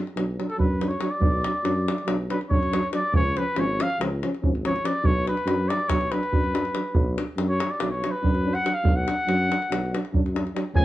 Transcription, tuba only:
0.16 0.40 B1 medium
0.59 0.93 F#2 medium
1.21 1.45 B1 medium
1.64 1.88 F#2 loud
2.07 2.31 B1 medium
2.51 2.85 F#2 medium
3.13 3.37 C#2 medium
3.56 3.80 G#1 medium
3.99 4.23 C#2 medium
4.43 4.77 G#1 medium
5.03 5.27 B1 loud
5.46 5.70 F#2 loud
5.89 6.13 B1 medium
6.32 6.66 F#2 medium
6.94 7.18 B1 loud
7.37 7.60 F#2 loud
7.80 8.04 B1 medium
8.23 8.57 F#2 medium
8.84 9.08 B1 medium
9.28 9.52 F#2 loud
9.70 9.94 B1 medium
10.13 10.47 F#2 medium
10.74 10.85 C#2 loud

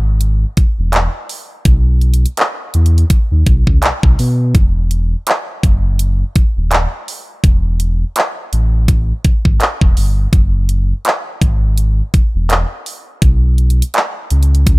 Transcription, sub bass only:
0.00 0.45 G#1 medium
0.58 0.66 E1 soft
0.79 1.09 E1 loud
1.66 2.26 B1 loud
2.74 3.04 E2 medium
3.31 3.44 D#2 medium
3.47 3.64 B1 medium
3.67 3.80 C#2 medium
3.83 3.91 B1 soft
4.04 4.16 B1 medium
4.19 4.56 B2 loud
4.55 5.15 E1 loud
5.64 6.24 F#1 medium
6.36 6.44 D#1 soft
6.57 6.87 D#1 medium
7.44 8.04 E1 loud
8.53 9.13 A1 medium
9.25 9.33 G#1 soft
9.45 9.58 G#1 loud
9.82 9.94 E1 medium
9.97 10.27 G1 loud
10.33 10.93 F#1 loud
11.42 12.02 G#1 medium
12.14 12.22 E1 soft
12.35 12.65 E1 medium
13.22 13.82 B1 loud
14.31 14.79 C#2 medium

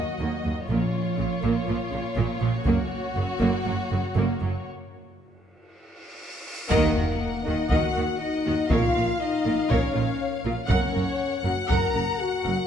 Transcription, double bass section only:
0.20 0.28 D#2 soft
0.45 0.53 D#2 soft
0.69 0.77 A#1 medium
1.19 1.27 A#1 soft
1.43 1.51 A#1 medium
1.68 1.76 A#1 soft
1.92 2.00 A#1 soft
2.16 2.24 A#1 medium
2.41 2.49 A#1 medium
2.65 2.73 F#1 medium
3.15 3.23 F#1 soft
3.41 3.49 F#1 medium
3.66 3.74 F#1 soft
3.91 3.99 F#1 soft
4.15 4.23 F#1 medium
4.41 4.49 F#1 soft
6.71 6.94 D#2 medium
6.96 7.04 D#2 soft
7.46 7.54 D#2 soft
7.71 7.79 D#2 medium
7.97 8.05 D#2 soft
8.47 8.55 D#2 medium
8.71 8.79 A#1 medium
8.96 9.04 A#1 soft
9.46 9.54 A#1 soft
9.71 9.79 A#1 medium
9.96 10.04 A#1 soft
10.45 10.53 A#1 medium
10.70 10.78 F#1 medium
10.95 11.03 F#1 medium
11.45 11.53 F#1 soft
11.70 11.78 F#1 medium
11.95 12.03 F#1 soft
12.45 12.53 F#1 medium

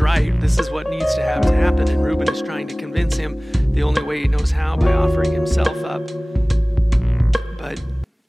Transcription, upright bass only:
0.16 0.52 A#1 loud
1.01 1.37 C2 medium
1.43 2.02 C#2 loud
2.13 2.25 D#2 medium
2.97 3.10 C2 medium
3.55 3.90 C2 loud
4.39 4.81 C#2 medium
4.81 5.40 D#2 medium
5.51 5.63 C#2 medium
6.36 6.48 C2 medium
6.93 7.28 A#1 loud
7.77 8.04 C2 medium

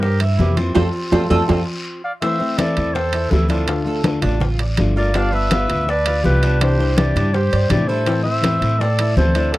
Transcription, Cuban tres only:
0.03 0.20 C5 medium
0.21 0.56 E4 medium
0.57 0.74 C4 medium
0.75 0.87 C4 medium
0.75 0.87 F4 medium
0.75 0.87 A4 medium
1.12 1.24 C4 loud
1.12 1.24 F4 medium
1.12 1.24 A4 medium
1.30 1.42 C4 medium
1.30 1.42 F4 loud
1.30 1.42 A4 loud
1.49 1.61 C4 medium
1.49 1.61 F4 medium
1.49 1.61 A4 medium
2.23 2.58 C4 medium
2.59 2.94 E4 medium
2.95 3.13 C4 medium
3.14 3.49 E4 medium
3.50 3.86 D4 medium
3.87 4.22 A4 medium
4.23 4.41 D4 medium
4.42 4.60 F4 medium
4.60 4.96 D5 medium
4.97 5.15 F4 medium
5.16 5.51 D4 medium
5.52 5.87 F4 medium
5.89 6.06 D4 medium
6.07 6.42 F4 medium
6.43 6.79 D4 medium
6.80 7.15 C5 medium
7.17 7.34 D4 medium
7.34 7.52 G4 medium
7.53 7.88 D5 medium
7.89 8.07 E4 medium
8.08 8.44 C4 medium
8.45 8.80 E4 medium
8.81 8.99 C4 medium
9.00 9.35 E4 medium
9.36 9.58 D4 medium

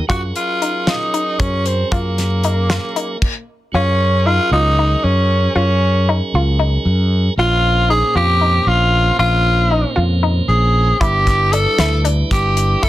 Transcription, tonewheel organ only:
0.07 3.17 F#3 medium
0.07 3.17 C#4 medium
0.07 3.18 G#4 medium
0.07 3.19 A#4 medium
3.72 7.33 F#3 medium
3.72 7.33 C#4 medium
3.72 7.34 G#4 medium
3.72 7.35 A#4 medium
7.36 10.97 A#2 medium
7.36 10.97 A#3 medium
7.36 10.98 C#4 medium
7.36 10.99 C5 medium
10.99 12.88 G3 medium
10.99 12.88 D4 medium
10.99 12.88 E4 medium
10.99 12.88 B4 medium

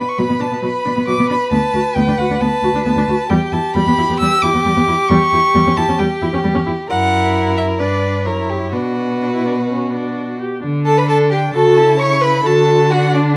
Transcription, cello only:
0.19 0.23 B2 medium
0.30 0.34 B2 medium
0.41 0.45 B2 soft
0.52 0.57 B2 soft
0.63 0.68 B2 medium
0.86 0.90 B2 medium
0.97 1.01 B2 soft
1.08 1.12 B2 medium
1.19 1.23 B2 medium
1.30 1.34 B2 medium
1.52 1.56 D2 medium
1.74 1.78 D2 medium
1.97 2.01 D2 medium
2.08 2.12 D2 medium
2.18 2.23 D2 medium
2.30 2.34 D2 medium
2.40 2.45 D2 medium
2.63 2.67 D2 medium
2.73 2.78 D2 medium
2.85 2.90 D2 medium
2.96 3.01 D2 medium
3.08 3.13 D2 medium
3.31 3.35 E2 medium
3.53 3.57 E2 medium
3.75 3.80 E2 medium
3.86 3.91 E2 medium
3.98 4.02 E2 medium
4.09 4.13 E2 medium
4.20 4.25 E2 medium
4.43 4.47 E2 medium
4.54 4.58 E2 medium
4.65 4.69 E2 medium
4.77 4.81 E2 medium
4.88 4.92 E2 medium
5.10 5.15 E2 loud
5.32 5.37 E2 medium
5.55 5.59 E2 loud
5.66 5.71 E2 medium
5.77 5.82 E2 medium
5.88 5.93 E2 medium
5.99 6.04 E2 medium
6.22 6.27 E2 medium
6.33 6.37 E2 medium
6.44 6.49 E2 medium
6.56 6.60 E2 medium
6.67 6.72 E2 medium
6.89 7.81 F#2 medium
7.79 8.27 G2 medium
8.25 8.74 F#2 medium
8.73 10.43 B2 medium
10.63 11.50 D3 medium
11.54 12.44 C#3 medium
12.45 13.36 D3 medium

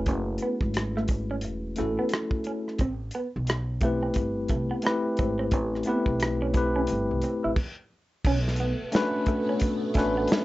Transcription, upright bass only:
0.08 0.36 F#1 loud
0.62 1.45 G#1 medium
1.45 1.73 E1 medium
1.79 1.96 A1 medium
2.80 3.09 A1 medium
3.36 4.17 B1 medium
4.17 4.46 G1 medium
4.51 4.68 C2 medium
5.20 5.53 G#1 medium
5.53 5.82 A1 medium
6.07 6.85 B1 medium
6.91 7.07 G1 medium
7.11 7.22 C2 medium
7.45 7.56 A1 medium
8.26 8.72 B1 loud
8.81 muted upright bass stroke soft
9.96 10.25 A1 medium

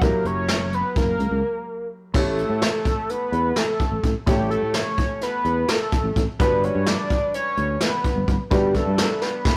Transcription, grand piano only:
0.01 2.10 F#3 medium
0.01 2.11 E4 medium
0.01 2.11 G4 medium
0.01 2.11 A#4 medium
2.14 4.23 A3 medium
2.14 4.23 E4 medium
2.14 4.23 G4 medium
2.14 4.24 C#5 medium
4.26 6.35 A3 medium
4.26 6.35 E4 medium
4.26 6.36 G4 medium
4.26 6.36 C#5 medium
6.39 8.47 G3 medium
6.39 8.47 D4 medium
6.39 8.48 F#4 medium
6.39 8.48 B4 medium
8.50 9.56 G3 medium
8.50 9.56 D4 medium
8.50 9.56 F#4 medium
8.50 9.56 B4 medium

